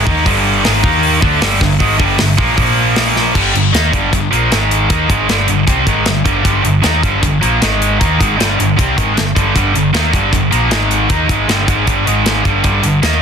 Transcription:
0.05 D#2 D#3 A#3 D#4, kick
0.25 G1 G2 D3 G3, kick, open hi-hat
0.64 G#1 G#2 D#3 G#3, snare, open hi-hat
0.83 D#2 D#3 A#3 D#4, kick
1.03 open hi-hat
1.21 D2 D3 A3 D4, kick
1.41 G1 G2 D3 G3, snare, open hi-hat
1.61 G1 G2 D3, kick, snare
1.80 G#1 G#2 D#3 G#3, kick, open hi-hat
1.98 G1 G2 D3 G3, kick
2.18 G1 G2 D3, snare, open hi-hat
2.38 A#1 A#2 F3 A#3, kick
2.56 A#1 A#2 F3 A#3, kick, open hi-hat
2.96 snare, open hi-hat
3.16 snare
3.34 G1 G2 D3 G3, kick, crash
3.54 G1 G2 D3, closed hi-hat
3.73 D#2 D#3 A#3 D#4, snare, closed hi-hat
3.92 G1 G2 D3 G3, kick, closed hi-hat
4.12 G1 G2 D3, kick, closed hi-hat
4.31 A#1 A#2 F3 A#3, closed hi-hat
4.51 G#1 G#2 D#3 G#3, snare, closed hi-hat
4.71 closed hi-hat
4.90 D#2 D#3 A#3 D#4, kick, closed hi-hat
5.09 G#1 G#2 D#3 G#3, kick, closed hi-hat
5.29 G1 G2 D3 G3, snare, closed hi-hat
5.48 G1 G2 D3, closed hi-hat
5.67 C2 C3 G3 C4, kick, closed hi-hat
5.86 G#1 G#2 D#3 G#3, kick, closed hi-hat
6.06 G1 G2 D3, snare, closed hi-hat
6.25 G1 G2 D3 G3, kick, closed hi-hat
6.43 G1 G2 D3 G3, kick, closed hi-hat
6.63 G1 G2 D3, closed hi-hat
6.82 D#2 D#3 A#3 D#4, snare, closed hi-hat
7.02 G1 G2 D3 G3, kick, closed hi-hat
7.21 G1 G2 D3, kick, closed hi-hat
7.41 A#1 A#2 F3 A#3, closed hi-hat
7.61 G#1 G#2 D#3 G#3, snare, closed hi-hat
7.82 closed hi-hat
8.00 D#2 D#3 A#3 D#4, kick, closed hi-hat
8.19 G#1 G#2 D#3 G#3, kick, closed hi-hat
8.37 G1 G2 D3 G3, snare, closed hi-hat
8.58 G1 G2 D3, closed hi-hat
8.76 C2 C3 G3 C4, kick, closed hi-hat
8.96 G#1 G#2 D#3 G#3, kick, closed hi-hat
9.15 G2 D3, snare, closed hi-hat
9.19 G1
9.35 G1 G2 D3 G3, kick, closed hi-hat
9.54 G1 G2 D3 G3, kick, closed hi-hat
9.74 G1 G2 D3, closed hi-hat
9.93 D#2 D#3 A#3 D#4, snare, closed hi-hat
10.12 G1 G2 D3 G3, kick, closed hi-hat
10.32 G1 G2 D3, kick, closed hi-hat
10.51 A#1 A#2 F3 A#3, closed hi-hat
10.71 G#2 D#3 G#3, snare, closed hi-hat
10.91 closed hi-hat
11.09 D#2 D#3 A#3 D#4, kick, closed hi-hat
11.28 G#1 G#2 D#3 G#3, kick, closed hi-hat
11.48 G1 G2 D3 G3, snare, closed hi-hat
11.68 G#1 G#2 D#3 G#3, kick, closed hi-hat
11.85 G1 G2 D3 G3, kick, closed hi-hat
12.06 G#1 G#2 D#3 G#3, closed hi-hat
12.26 snare, closed hi-hat
12.45 G1 G2 D3 G3, kick, closed hi-hat
12.63 G1 G2 D3 G3, kick, closed hi-hat
12.83 G1 G2 D3, closed hi-hat
13.02 D#2 D#3 A#3 D#4, snare, closed hi-hat

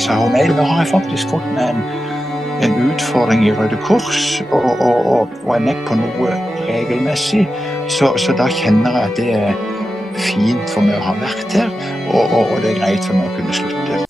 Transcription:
Already playing: C#4
0.05 A2 E4 G5
0.23 B4
0.38 C#3 A4 F#5
0.57 E5
0.72 B2 G4 F#5
0.89 G5
1.05 A2 F#4 A5
1.40 D3 D4 A4 F#5
1.57 E4
1.75 F#4
1.92 E4
2.09 D4
2.26 C#4
2.43 B3
2.59 A3
2.77 B3
2.94 C#4
3.10 D4
3.28 E4
3.44 F#4
3.61 G4
3.78 F#4
3.95 E4
4.12 D4
4.30 E4
4.46 F#4
4.97 E4
5.14 D4
5.31 C#4
5.47 D3 F#4 D5
5.98 E3 C#5
6.14 F#3 B4
6.30 A4
6.46 E3 A4 B4
6.63 C#5
6.80 D3 D5
6.96 E5
7.13 C#3 F#5
7.29 G5
7.46 D3 B4 F#5
7.63 E5
7.80 D5
7.96 E3 C#5
8.14 F#3 B4
8.31 A4
8.47 E3 G4 B4
8.64 D3
8.80 E3
8.97 F#3
9.13 G3
9.46 A3 F#4 C#5
9.63 E4
9.80 G3 F#4 A4
9.97 G4
10.12 F#3 A4 B4
10.29 G4
10.46 E3 C#5
10.62 D5
10.79 G3 E5
10.96 F#5
11.12 A3 E5
11.29 C#5
11.45 F#3 F#4 D5
11.78 C#3 E5
12.10 D3 F#5
12.27 E3
12.44 F#3 D5
12.94 C#5
13.10 B4
13.26 A4
13.42 F#3 D4 A4 D5
13.75 C#3
13.91 B4

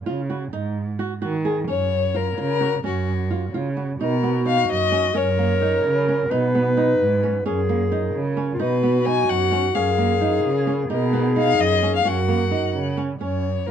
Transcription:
0.06 C#3 F4
0.30 F#4
0.53 G#2 D#4
0.99 F#4
1.22 D#3 F#4
1.45 G#4
1.68 F#2 C#4 C#5
2.14 F4 A#4
2.37 C#3 F4 A#4
2.61 F#4
2.84 F#2 C#4 F#4
3.31 F4
3.53 C#3 F4
3.77 F#4
3.98 B2 A#3 B3 D#4 F#4 A#4
4.23 B3
4.45 D#4 F5
4.69 F#2 D#5
4.92 C#4
5.15 F#2 F#3 C#4 F4 G#4 A#4 C#5
5.38 A#3
5.62 D#4
5.85 C#3
6.08 C#4
6.30 B2 F#3 B3 D#4 B4
6.55 B3
6.77 D#4
7.00 G#2
7.23 C#4
7.44 F#2 F#3 C#4 F4 G#4 A#4
7.69 A#3
7.92 D#4
8.15 C#3
8.37 C#4
8.54 F4
8.59 B2 F#3 B3 D#4 F#4 B4
8.83 B3
9.06 D#4 G#5
9.29 F#2 F#5
9.51 C#4
9.74 F#2 F#3 C#4 F4 G#4 A#4 F5
9.98 A#3
10.21 D#4
10.44 C#3
10.67 C#4
10.89 B2 A#3 B3 D#4 G#4 A#4
11.13 B3
11.36 D#4 F5
11.59 F#2 D#5
11.83 C#4
11.96 F5
12.04 F#2 F#3 C#4 F#4 G#4 A#4 F#5
12.28 A#3
12.51 D#4
12.75 C#3
12.97 C#4
13.20 F#2 C#4 C#5
13.66 F4 A#4

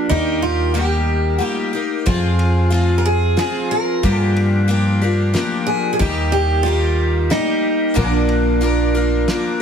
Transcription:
Already playing: D4 G4
0.09 D#2 D#3 G3 A#3 D#4 G4
0.42 F4
0.74 G3 A#3 D#4 G4
1.39 G3 A#3 D#4 F4 G4
1.73 A#3 D#4 G4
2.06 F2 F3 C4 F4 G#4, kick, ride
2.39 ride
2.70 F3 C4 F4 G#4, ride
2.98 A#4
3.06 G#4
3.37 F3 C4 F4 G#4, snare, ride
3.71 A#4
4.03 G2 D3 F3 A#3 D4 G4, kick, ride
4.18 G#4
4.37 ride
4.68 F3 A#3 D4 G4, ride
5.02 F3 A#3 D4 G4
5.34 F3 A#3 D4 G4, snare, ride
5.67 G#4
5.93 G#4
5.99 D#2 D#3 G3 A#3 D#4 G4, kick, ride
6.32 G4, ride
6.63 G3 A#3 F4, ride
6.67 D#4 G4
7.30 G3 A#3 D#4 G4, snare, ride
7.94 A#1 A#2 D3 F3 A#3 D4 A#4, kick, ride
8.29 ride
8.61 F3 A#3 D4 A#4, ride
8.95 F3 A#3 D4 A#4
9.28 F3 A#3 D4 A#4, snare, ride

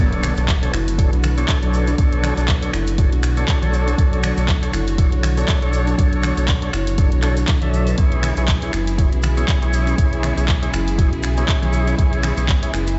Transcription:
0.00 B1 D3 F#3 A3 B3 D4 F#4 A4 C#5, impact
0.13 closed hi-hat
0.23 B3, finger snap, mid tom, cabasa
0.37 B1 D4 A4 C#5, closed hi-hat, cabasa
0.48 B3, kick, clap, closed hi-hat, cabasa
0.62 D4 A4 C#5, closed hi-hat
0.73 F#1 E4, finger snap, cabasa
0.88 closed hi-hat, cabasa
0.98 D4 F#4 A4 C#5, kick, closed hi-hat, cabasa
1.13 B1 D4, closed hi-hat
1.23 finger snap, mid tom, cabasa
1.37 B3 D4 A4 C#5, closed hi-hat, cabasa
1.48 kick, clap, closed hi-hat, cabasa
1.62 B1 F#3 D4 A4 C#5, closed hi-hat
1.74 cabasa
1.87 D4, closed hi-hat, cabasa
1.98 B1 B3 D4 A4 C#5, kick, closed hi-hat, cabasa
2.12 closed hi-hat
2.23 B3, finger snap, mid tom, cabasa
2.37 B1 D4 A4 C#5, closed hi-hat, cabasa
2.48 B3, kick, clap, closed hi-hat, cabasa
2.62 D4 A4 C#5, closed hi-hat
2.73 F#1 E4, finger snap, cabasa
2.87 closed hi-hat, cabasa
2.98 D4 F#4 A4 C#5, kick, closed hi-hat, cabasa
3.12 B1 D4, closed hi-hat
3.23 finger snap, cabasa
3.37 B3 D4 A4 C#5, closed hi-hat, cabasa
3.48 kick, clap, closed hi-hat, cabasa
3.62 B1 F#3 D4 A4 C#5, closed hi-hat, mid tom
3.74 cabasa
3.88 D4, closed hi-hat, cabasa
3.98 B1 B3 D4 A4 C#5, kick, closed hi-hat, cabasa
4.13 closed hi-hat
4.23 B3, finger snap, mid tom, cabasa
4.37 B1 D4 A4 C#5, closed hi-hat, cabasa
4.48 B3, kick, clap, closed hi-hat, cabasa
4.62 D4 A4 C#5, closed hi-hat
4.73 F#1 E4, finger snap, cabasa
4.87 closed hi-hat, cabasa
4.98 D4 F#4 A4 C#5, kick, closed hi-hat, cabasa
5.12 B1 D4, closed hi-hat
5.23 finger snap, mid tom, cabasa
5.37 B3 D4 A4 C#5, closed hi-hat, cabasa
5.48 kick, clap, closed hi-hat, cabasa
5.62 B1 F#3 D4 A4 C#5, closed hi-hat
5.73 cabasa
5.87 D4, closed hi-hat, cabasa
5.98 B1 B3 D4 A4 C#5, kick, closed hi-hat, cabasa
6.13 closed hi-hat
6.23 B3, finger snap, mid tom, cabasa
6.37 B1 D4 A4 C#5, closed hi-hat, cabasa
6.48 B3, kick, clap, closed hi-hat, cabasa
6.62 D4 A4 C#5, closed hi-hat
6.73 F#1 E4, finger snap, cabasa
6.87 closed hi-hat, cabasa
6.98 D4 F#4 A4 C#5, kick, closed hi-hat, cabasa
7.12 B1 D4, closed hi-hat
7.22 D4 A4 C#5, finger snap, clap, cabasa
7.37 D4, closed hi-hat, cabasa
7.48 kick, clap, closed hi-hat, cabasa
7.62 B1 F#3 D4 A4 E5, closed hi-hat, mid tom
7.74 cabasa
7.87 B4, closed hi-hat, cabasa
7.98 B1 C#3 E3 G#3 B3 E4 G#4 C#5, kick, closed hi-hat, cabasa
8.12 closed hi-hat
8.23 B3, finger snap, mid tom, cabasa
8.37 B1 E4 G#4 C#5, closed hi-hat, cabasa
8.48 B3, kick, clap, closed hi-hat, cabasa
8.62 E4 G#4 C#5, closed hi-hat
8.73 F#1 E4, finger snap, cabasa
8.87 closed hi-hat, cabasa
8.98 E4 F#4 G#4 C#5, kick, closed hi-hat, cabasa
9.12 B1 C#4, closed hi-hat
9.23 finger snap, mid tom, cabasa
9.37 B3 E4 G#4 C#5, closed hi-hat, cabasa
9.48 kick, clap, closed hi-hat, cabasa
9.62 B1 F#3 E4 G#4 C#5, closed hi-hat
9.73 cabasa
9.87 C#4, closed hi-hat, cabasa
9.98 B1 B3 E4 G#4 C#5, kick, closed hi-hat, cabasa
10.13 closed hi-hat
10.23 B3, finger snap, mid tom, cabasa
10.37 B1 E4 G#4 C#5, closed hi-hat, cabasa
10.48 B3, kick, clap, closed hi-hat, cabasa
10.62 E4 G#4 C#5, closed hi-hat
10.73 F#1 E4, finger snap, cabasa
10.87 closed hi-hat, cabasa
10.98 E4 F#4 G#4 C#5, kick, closed hi-hat, cabasa
11.12 B1 C#4, closed hi-hat
11.23 finger snap, cabasa
11.37 B3 E4 G#4 C#5, closed hi-hat, cabasa
11.48 kick, clap, closed hi-hat, cabasa
11.62 B1 F#3 E4 G#4 C#5, closed hi-hat, mid tom
11.73 cabasa
11.87 C#4, closed hi-hat, cabasa
11.98 B1 B3 E4 G#4 C#5, kick, closed hi-hat, cabasa
12.13 closed hi-hat
12.23 B3, finger snap, mid tom, cabasa
12.37 B1 E4 G#4 C#5, closed hi-hat, cabasa
12.48 B3, kick, clap, closed hi-hat, cabasa
12.62 E4 G#4 C#5, closed hi-hat
12.73 F#1 E4, finger snap, cabasa
12.87 closed hi-hat, cabasa

